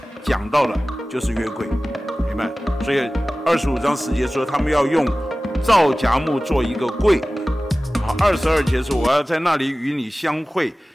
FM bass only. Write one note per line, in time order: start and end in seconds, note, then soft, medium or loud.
0.27 0.44 A#1 medium
0.75 0.92 A#1 medium
1.23 1.40 A#1 medium
1.71 1.88 A#1 medium
2.19 2.36 A#1 loud
2.67 2.84 A#1 loud
3.15 3.32 A#1 medium
3.63 3.80 A#1 medium
4.11 4.28 A#1 medium
4.59 4.76 A#1 loud
5.07 5.24 A#1 medium
5.55 5.72 A#1 medium
6.03 6.20 A#1 loud
6.51 6.68 A#1 loud
6.99 7.16 A#1 loud
7.47 7.64 A#1 medium
7.95 8.12 A#1 loud
8.43 8.60 A#1 loud
8.91 9.07 A#1 medium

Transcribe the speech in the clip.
讲到的，就是约柜，明白？所以二十五章十节说，他们要用。皂荚木做一个柜，好，二十二节说我要在那里与你相会，